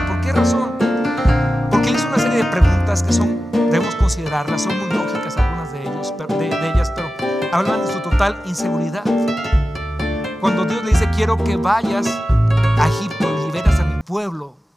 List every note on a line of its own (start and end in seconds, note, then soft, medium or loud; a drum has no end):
0.00 0.48 F2 loud
0.00 1.26 D3 medium
0.00 0.87 A3 medium
0.00 0.35 C4 medium
0.00 1.04 D4 loud
0.00 1.64 F4 medium
0.35 0.58 A#3 medium
0.35 1.17 C4 medium
0.35 0.58 D4 medium
0.35 0.58 F4 soft
0.35 0.58 A4 medium
0.35 ride medium
0.79 1.03 A#3 medium
0.79 1.28 A#3 medium
0.79 1.03 D4 medium
0.79 1.03 F4 medium
0.79 1.03 A4 medium
0.79 snare medium
0.79 ride soft
1.04 1.72 D4 medium
1.04 ride medium
1.17 3.77 C4 medium
1.25 1.84 A#1 loud
1.25 4.06 D3 medium
1.25 3.86 A#3 medium
1.25 kick medium
1.25 ride soft
1.71 1.94 A#3 medium
1.71 1.95 D4 medium
1.71 2.00 D4 medium
1.71 1.95 F4 medium
1.71 1.95 A#4 medium
1.71 ride soft
1.94 2.41 D#4 loud
2.16 2.40 A#3 medium
2.16 2.40 D4 medium
2.16 2.40 F4 medium
2.16 3.89 F4 loud
2.16 2.40 A#4 medium
2.16 snare medium
2.16 ride soft
2.42 2.70 D#4 medium
2.61 3.22 F2 loud
2.61 4.06 F3 medium
2.61 5.07 D4 medium
2.61 kick medium
2.61 ride soft
3.06 3.32 A#3 medium
3.06 3.32 D4 medium
3.06 3.32 F4 medium
3.06 3.32 A#4 medium
3.06 ride soft
3.53 3.77 A#3 medium
3.53 3.78 D4 medium
3.53 3.78 F4 medium
3.53 3.78 A#4 medium
3.53 snare medium
3.53 ride soft
3.77 4.96 A4 medium
3.77 ride medium
3.83 5.33 E5 medium
4.00 kick medium
4.00 closed hi-hat soft
4.26 4.48 D5 medium
4.47 4.71 A3 medium
4.47 4.71 D4 medium
4.47 4.71 E4 medium
4.47 4.71 A4 medium
4.47 6.08 D5 medium
4.47 closed hi-hat soft
4.69 5.44 C5 loud
4.91 5.16 A3 medium
4.91 5.17 D4 medium
4.91 5.16 E4 medium
4.91 5.17 A4 medium
4.91 5.21 A#4 medium
4.91 snare medium
4.91 closed hi-hat soft
5.15 7.05 A4 medium
5.37 7.48 B3 medium
5.37 6.52 G4 medium
5.37 kick medium
5.37 closed hi-hat soft
5.84 6.08 G3 medium
5.84 6.08 B3 medium
5.84 6.08 D4 medium
5.84 6.08 G4 medium
5.84 closed hi-hat soft
6.29 6.53 G3 medium
6.29 6.53 B3 medium
6.29 6.53 D4 medium
6.29 6.53 G4 medium
6.29 snare medium
6.29 closed hi-hat soft
6.51 8.56 G4 medium
6.51 7.65 E5 loud
6.74 kick medium
6.74 closed hi-hat soft
6.98 7.18 D5 medium
7.19 7.44 C4 medium
7.19 7.45 D4 medium
7.19 7.45 E4 medium
7.19 7.45 G4 medium
7.19 7.89 D5 medium
7.19 closed hi-hat soft
7.42 9.13 C5 medium
7.65 7.90 C4 medium
7.65 7.90 D4 medium
7.65 7.90 E4 medium
7.65 7.90 G4 medium
7.65 9.14 E5 medium
7.65 snare medium
7.65 closed hi-hat soft
7.89 9.49 D5 medium
8.11 10.55 D4 soft
8.11 9.51 A#4 medium
8.11 kick medium
8.11 closed hi-hat medium
8.58 8.82 A#3 medium
8.58 8.82 D4 medium
8.58 8.82 G4 soft
8.58 8.82 A4 medium
8.58 closed hi-hat soft
9.05 9.30 A#3 medium
9.05 9.30 D4 medium
9.05 9.30 G4 medium
9.05 9.30 A4 medium
9.05 snare medium
9.05 closed hi-hat soft
9.28 9.43 E5 medium
9.37 9.50 F5 medium
9.44 10.53 A4 medium
9.44 10.94 E5 medium
9.52 10.13 D2 medium
9.52 kick medium
9.52 closed hi-hat soft
9.75 9.99 D5 medium
9.99 10.23 A3 medium
9.99 10.23 D4 medium
9.99 10.23 F4 medium
9.99 10.23 A4 medium
9.99 11.59 D5 medium
9.99 closed hi-hat soft
10.24 10.30 C5 medium
10.45 10.69 A3 medium
10.45 10.69 D4 soft
10.45 10.69 F4 medium
10.45 10.69 A4 medium
10.45 10.76 A#4 medium
10.45 snare medium
10.45 closed hi-hat soft
10.70 11.00 A4 medium
10.91 11.52 E2 loud
10.91 13.72 A#3 soft
10.91 12.98 G4 medium
10.91 kick medium
10.91 closed hi-hat soft
11.37 11.62 A#3 medium
11.37 11.62 E4 medium
11.37 11.61 G4 medium
11.37 11.61 A#4 medium
11.37 closed hi-hat soft
11.83 12.07 A#3 medium
11.83 12.07 E4 medium
11.83 12.07 G4 medium
11.83 12.07 A#4 medium
11.83 snare medium
11.83 closed hi-hat soft
12.05 12.50 C#5 medium
12.05 13.55 E5 medium
12.29 12.89 A1 loud
12.29 kick medium
12.29 closed hi-hat soft
12.50 12.63 C#5 medium
12.57 14.01 A#4 medium
12.63 12.77 C#5 medium
12.75 12.99 C#4 medium
12.75 12.99 E4 medium
12.75 12.99 G4 medium
12.75 12.99 A4 medium
12.75 13.17 C#5 medium
12.75 closed hi-hat medium
13.11 13.28 D5 medium
13.20 13.44 C#4 medium
13.20 13.44 E4 medium
13.20 13.44 G4 medium
13.20 13.44 A4 medium
13.20 13.75 C#5 medium
13.20 snare medium
13.20 closed hi-hat soft
13.56 13.74 E5 medium
13.66 14.01 D2 loud
13.66 14.01 F4 medium
13.66 14.01 D5 medium
13.66 kick medium
13.66 closed hi-hat soft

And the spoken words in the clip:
¿Por qué razón? Porque él hizo una serie de preguntas que son, debemos considerarlas, son muy lógicas algunas de, ellos, de, ellas, pero hablan de su total inseguridad. Cuando Dios le dice, quiero que vayas a Egipto y liberas a mi pueblo,